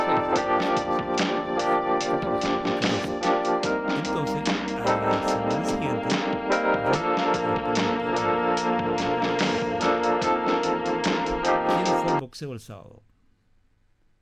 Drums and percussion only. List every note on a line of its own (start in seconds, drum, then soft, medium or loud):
0.17 kick medium
0.36 kick loud
0.36 closed hi-hat medium
0.60 snare medium
0.77 kick medium
0.77 closed hi-hat medium
0.99 kick medium
1.18 snare loud
1.18 closed hi-hat loud
1.59 closed hi-hat medium
2.01 closed hi-hat medium
2.22 kick loud
2.41 snare soft
2.41 closed hi-hat medium
2.65 snare soft
2.82 snare loud
2.82 open hi-hat medium
3.04 kick loud
3.23 snare soft
3.23 closed hi-hat medium
3.45 closed hi-hat soft
3.63 kick loud
3.63 closed hi-hat medium
3.88 snare soft
4.05 closed hi-hat medium
4.27 closed hi-hat soft
4.46 snare loud
4.46 closed hi-hat loud
4.68 closed hi-hat soft
4.87 closed hi-hat medium
5.11 snare soft
5.28 closed hi-hat medium
5.51 closed hi-hat soft
5.69 kick medium
5.69 closed hi-hat medium
6.10 snare loud
6.10 closed hi-hat medium
6.33 kick loud
6.52 closed hi-hat medium
6.74 kick medium
6.93 kick loud
6.93 closed hi-hat medium
7.17 snare medium
7.34 kick medium
7.34 closed hi-hat medium
7.56 kick loud
7.75 snare loud
7.75 closed hi-hat medium
8.16 closed hi-hat medium
8.57 closed hi-hat medium
8.79 kick loud
8.98 snare soft
8.98 closed hi-hat medium
9.22 snare soft
9.39 snare loud
9.39 open hi-hat medium
9.62 kick loud
9.81 snare soft
9.81 closed hi-hat medium
10.03 closed hi-hat soft
10.22 kick loud
10.22 closed hi-hat medium
10.46 snare soft
10.63 closed hi-hat medium
10.86 closed hi-hat soft
11.04 snare loud
11.04 closed hi-hat loud
11.26 closed hi-hat soft
11.45 closed hi-hat medium
11.69 snare soft
11.86 closed hi-hat medium
12.08 closed hi-hat soft